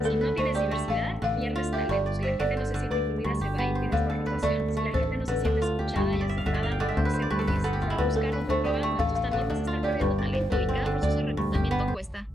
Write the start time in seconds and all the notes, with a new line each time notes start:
Already playing: D2 D3 B3 G4 C5
0.04 A4
0.21 B4
0.37 D2 A3 C5
0.55 G4 D5
0.71 A3
0.88 A1 A4 F5
1.22 A1 D3 F5
1.38 D2
1.56 F4
1.73 G4 E5
1.89 G1 G2 D5
2.06 D5
2.22 C5 E5
2.40 G1 D3 D5
2.57 C5
2.74 D3
2.91 D2 B4 D5
3.24 D2 G2
3.41 G1 G4
3.58 B3
3.75 C5
3.92 D2 D3 F5, djembe bass
4.10 A4, djembe tone
4.26 B4, djembe slap
4.35 djembe tone
4.43 D2 A3 D5, djembe slap, djembe bass
4.60 djembe slap, djembe tone
4.68 djembe slap
4.77 A3
4.86 djembe slap
4.94 A1 A4 C5, djembe tone, djembe bass
5.03 djembe slap
5.20 djembe tone
5.28 A1 D3 B4
5.45 D2 D4 A4, djembe slap, djembe bass
5.54 djembe tone
5.62 F4
5.79 G4, djembe slap, djembe tone
5.87 djembe slap
5.96 G1 G2 G4, djembe bass
6.13 E5, djembe tone
6.21 D5
6.29 E5, djembe slap
6.37 F5, djembe tone
6.46 G1 D3 E5, djembe slap, djembe bass
6.54 D5
6.63 F5, djembe slap, djembe tone
6.72 G5, djembe slap
6.80 D3 D5, djembe slap
6.89 E5, djembe slap
6.97 D2 C5, djembe tone, djembe bass
7.05 B4, djembe slap
7.14 C5
7.22 D5, djembe tone
7.30 D2 G2 B4
7.39 A4
7.47 G1 B4, djembe slap, djembe bass
7.56 C5, djembe tone
7.64 B3 A4
7.73 G4
7.81 F4, djembe slap, djembe tone
7.90 E4, djembe slap
7.98 D2 D3 B4, djembe bass
8.14 A4, djembe tone
8.32 B4, djembe slap
8.40 djembe tone
8.48 D2 A3 C5, djembe slap, djembe bass
8.65 G4 D5, djembe slap, djembe tone
8.74 djembe slap
8.83 A3
8.91 djembe slap
8.99 A1 A4 F5, djembe tone, djembe bass
9.08 djembe slap
9.15 F5
9.24 djembe tone
9.32 A1 D3 F5
9.50 D2 D4, djembe slap, djembe bass
9.58 djembe tone
9.67 F4
9.83 G4 D5, djembe slap, djembe tone
9.93 djembe slap
10.00 G1 G2 B4, djembe slap, djembe bass
10.10 djembe slap
10.18 D5, djembe tone
10.27 djembe slap
10.33 C5, djembe slap
10.43 djembe tone
10.50 G1 D3 B4, djembe bass
10.69 C4, djembe tone
10.78 djembe slap
10.86 D3
11.02 D2 D5, djembe slap, djembe tone, djembe bass
11.11 djembe slap
11.20 djembe slap
11.29 djembe tone
11.37 D2 G2, djembe slap
11.47 djembe slap
11.54 G1 G4, djembe slap, djembe bass
11.63 djembe tone
11.71 B3
11.88 C5, djembe tone